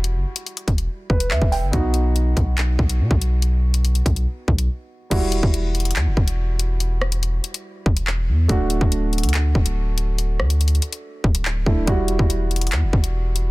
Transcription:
Already playing: E1 G3 E4 F#4
0.04 closed hi-hat
0.15 F#1
0.36 closed hi-hat
0.46 closed hi-hat
0.57 closed hi-hat
0.68 E1, kick, closed hi-hat
0.78 closed hi-hat
1.10 E1 B4, kick
1.20 closed hi-hat
1.31 E2 E5, clap
1.42 E1, kick
1.52 G5, open hi-hat
1.63 G1
1.71 B1 B3 D#4 F#4, kick, closed hi-hat
1.94 closed hi-hat
2.16 closed hi-hat
2.37 B1, kick, closed hi-hat
2.57 clap, closed hi-hat
2.79 B1, kick
2.90 closed hi-hat
3.00 B2
3.11 B1, kick
3.22 closed hi-hat
3.42 closed hi-hat
3.74 closed hi-hat
3.85 closed hi-hat
3.95 closed hi-hat
4.06 B1, kick, closed hi-hat
4.16 closed hi-hat
4.48 B1, kick
4.58 closed hi-hat
5.10 E1 G3 E4 F#4, kick, closed hi-hat, crash
5.32 closed hi-hat
5.43 E1, kick
5.54 closed hi-hat
5.75 closed hi-hat
5.80 closed hi-hat
5.85 closed hi-hat
5.91 closed hi-hat
5.96 E2, clap, closed hi-hat
6.06 E1
6.17 E1, kick
6.28 closed hi-hat
6.59 closed hi-hat
6.80 closed hi-hat
7.02 cross-stick
7.12 closed hi-hat
7.23 closed hi-hat
7.44 closed hi-hat
7.54 closed hi-hat
7.86 E1, kick
7.97 closed hi-hat
8.07 clap
8.28 E2
8.48 D1 A3 D4 F#4, kick, closed hi-hat
8.70 closed hi-hat
8.81 D1, kick
8.92 closed hi-hat
9.13 closed hi-hat
9.18 closed hi-hat
9.23 D2, closed hi-hat
9.29 closed hi-hat
9.34 clap, closed hi-hat
9.55 D1, kick
9.66 closed hi-hat
9.98 closed hi-hat
10.18 closed hi-hat
10.40 D2, cross-stick
10.50 closed hi-hat
10.61 closed hi-hat
10.68 closed hi-hat
10.75 closed hi-hat
10.82 closed hi-hat
10.93 closed hi-hat
11.24 D1, kick
11.35 closed hi-hat
11.45 clap
11.66 D1 A3 D4 E4, kick
11.86 E1 G3 E4 F#4, kick, closed hi-hat
12.08 closed hi-hat
12.19 E1, kick
12.30 closed hi-hat
12.51 closed hi-hat
12.56 closed hi-hat
12.61 closed hi-hat
12.67 closed hi-hat
12.72 E2, clap, closed hi-hat
12.82 E1
12.93 E1, kick
13.04 closed hi-hat
13.36 closed hi-hat

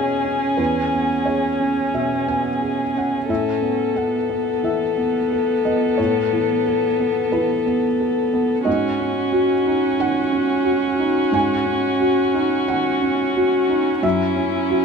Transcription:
Already playing: B2 B3 C#4 G#4 C#5 D#5 E5
0.24 C#4
0.57 E2 B4
0.93 B3
1.25 G#4 C#5
1.60 C#4
1.94 B2 E5
2.28 B3 G#5
2.61 G#4
2.95 C#4 F#5
3.29 A2 A4 E5
3.62 B3
3.95 B3 A4 F#5
4.30 B3
4.63 E3 E5
4.98 B3
5.32 A4
5.65 B3 D#5
5.97 A2 C#5
6.33 E3
6.66 A4
7.00 B3
7.32 E3 B4
7.66 B3
8.00 A4
8.34 B3
8.65 G#2 C#4 F#4 D#5
9.00 C#4
9.32 F#4
9.66 D#4
9.99 D#3 F#5
10.32 C#4
10.64 F#4
10.99 D#4
11.32 G#2 G#5
11.66 C#4
12.00 F#4
12.34 D#4
12.68 D#3 F#5
13.02 C#4
13.36 F#4
13.69 D#4
14.02 F#2 C#4 E4 E5
14.36 C#4
14.70 F#4

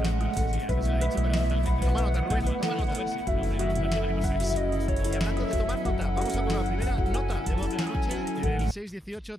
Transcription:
Already playing: A1 G#3 A3 C#4
0.04 F#5, snare, closed hi-hat
0.21 cross-stick, closed hi-hat
0.37 A1 A4, kick, closed hi-hat
0.53 closed hi-hat
0.69 B1 B3 E4 B4 E5, kick, closed hi-hat
0.85 closed hi-hat
1.01 B4, closed hi-hat
1.17 B1, closed hi-hat
1.33 D#5, snare, closed hi-hat
1.50 closed hi-hat
1.66 F#5 B5, kick, open hi-hat
1.82 B4, kick, open hi-hat
1.98 B4, closed hi-hat
2.14 cross-stick, closed hi-hat
2.30 B1 F#5, kick, closed hi-hat
2.38 cross-stick
2.46 B4, closed hi-hat
2.62 A4 F#5, snare, closed hi-hat
2.79 kick, closed hi-hat
2.81 closed hi-hat
2.84 closed hi-hat
2.87 closed hi-hat
2.89 closed hi-hat
2.92 A4, closed hi-hat
2.95 closed hi-hat
3.27 F#1 F#3 C#4 F#4 A4 E5, kick, closed hi-hat
3.43 closed hi-hat
3.59 F#4, cross-stick, closed hi-hat
3.75 closed hi-hat
3.91 A4, snare, closed hi-hat
4.24 F#5, kick, cross-stick, open hi-hat
4.40 F#4, open hi-hat
4.56 F#4 D#5, closed hi-hat
4.72 cross-stick, closed hi-hat
4.88 C#5, kick, closed hi-hat
4.96 closed hi-hat
5.04 E4, closed hi-hat, open hi-hat
5.13 closed hi-hat
5.21 E5, snare
5.37 cross-stick, closed hi-hat
5.53 F#1 F#4, kick, closed hi-hat
5.69 closed hi-hat
5.85 F#1 F#4 F#5, kick, closed hi-hat
6.01 closed hi-hat
6.17 F#4, cross-stick, closed hi-hat
6.21 closed hi-hat
6.26 closed hi-hat
6.30 F#1, closed hi-hat
6.34 closed hi-hat
6.50 A4, snare, closed hi-hat
6.66 closed hi-hat
6.82 F#5, kick, open hi-hat
6.98 F#4, kick
7.14 F#4 G#5, closed hi-hat
7.30 cross-stick, closed hi-hat
7.46 F#1 A5, kick, closed hi-hat
7.62 E4, closed hi-hat
7.71 closed hi-hat
7.79 G#5, snare, closed hi-hat
7.87 cross-stick, closed hi-hat
7.95 kick
8.11 F#4, closed hi-hat
8.27 closed hi-hat
8.43 A1 G#3 A3 A4 F#5, kick, closed hi-hat
8.59 closed hi-hat

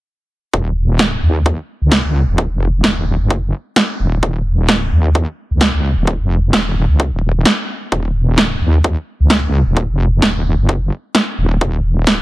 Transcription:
0.54 D#1, kick
0.77 D#1
0.99 kick, snare
1.23 D#2
1.46 kick
1.82 C#2
1.92 kick, snare
2.05 C#2
2.28 D#1
2.38 kick
2.51 F1
2.84 D#1, kick, snare
3.20 F#1
3.30 kick
3.76 kick, snare
4.00 D#1
4.23 D#1, kick
4.46 D#1
4.69 kick, snare
4.92 D#2
5.15 kick
5.51 C#2
5.61 kick, snare
5.74 C#2
5.97 D#1
6.07 kick
6.20 F1
6.53 D#1, kick, snare
6.89 C#2
7.00 kick
7.12 D#1
7.35 D#1
7.45 kick, snare
7.92 D#1, kick
8.15 D#1
8.38 kick, snare
8.61 D#2
8.84 kick
9.20 C#2
9.30 kick, snare
9.43 C#2
9.66 D#1
9.77 kick
9.89 F1
10.22 D#1, kick, snare
10.59 F#1
10.69 kick
11.15 kick, snare
11.38 D#1
11.61 D#1, kick
11.84 D#1
12.07 kick, snare

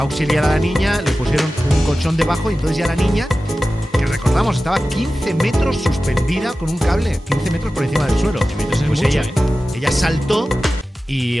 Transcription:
Already playing: C#2
0.11 F#3 B3 D4 A4, shaker
0.30 B1, cross-stick, shaker
0.43 F#1 F#3 A3 E4 G#4, kick, shaker
0.75 F#1, kick, cross-stick, shaker
0.94 shaker
1.07 kick, snare, shaker
1.25 A1 F#3 A3 E4 G#4
1.39 snare, shaker
1.57 B1, floor tom, shaker
1.70 E1 E3 B3 D4 G#4, kick, crash
2.03 shaker
2.21 G#1 E3 B3 D4 G#4, cross-stick, shaker
2.35 shaker
2.66 E3 B3 D4 G#4, shaker
2.85 B1, cross-stick, shaker
2.98 A1 E3 A3 C#4 G#4, kick, shaker
3.30 G#1, kick, cross-stick, shaker
3.48 E3 A3 C#4 G#4, shaker
3.62 A1, cross-stick, shaker
3.94 A1 E3 A3 C#4 G#4, kick, cross-stick, shaker
4.13 shaker
4.26 B1 F#3 B3 D4 A4, kick, shaker
4.58 shaker
4.76 C#2 F#3 B3 D4 A4, kick, cross-stick, shaker
4.90 shaker
5.22 F#3 B3 D4 A4, shaker
5.40 B1, cross-stick, shaker
5.53 F#1 F#3 A3 E4 G#4, kick, shaker
5.86 F#1, kick, cross-stick, shaker
6.04 shaker
6.17 kick, cross-stick, shaker
6.36 F#3 A3 E4 G#4
6.49 shaker
6.68 shaker
6.81 E1 E3 B3 D4 G#4, kick, shaker
7.13 shaker
7.31 G#1 E3 B3 D4 G#4, cross-stick, shaker
7.45 shaker
7.76 E3 B3 D4 G#4, shaker
7.95 B1, cross-stick, shaker
8.08 A1 E3 A3 C#4 G#4, kick, shaker
8.41 G#1, kick, cross-stick, shaker
8.59 E3 A3 C#4 G#4, shaker
8.72 A1, cross-stick, shaker
9.04 A1 E3 A3 C#4 G#4, kick, cross-stick, shaker
9.23 shaker
9.36 B1 F#3 B3 D4 A4, kick, shaker
9.69 shaker
9.87 C#2 F#3 B3 D4 A4, kick, cross-stick, shaker
10.01 shaker
10.32 F#3 B3 D4 A4, shaker
10.51 B1, cross-stick, shaker
10.64 kick, snare

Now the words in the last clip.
auxiliar a la niña, le pusieron un colchón debajo y entonces ya la niña, que recordamos, estaba 15 metros suspendida con un cable, 15 metros por encima del suelo. 15 metros es pues mucho, ella, ¿eh? ella saltó y,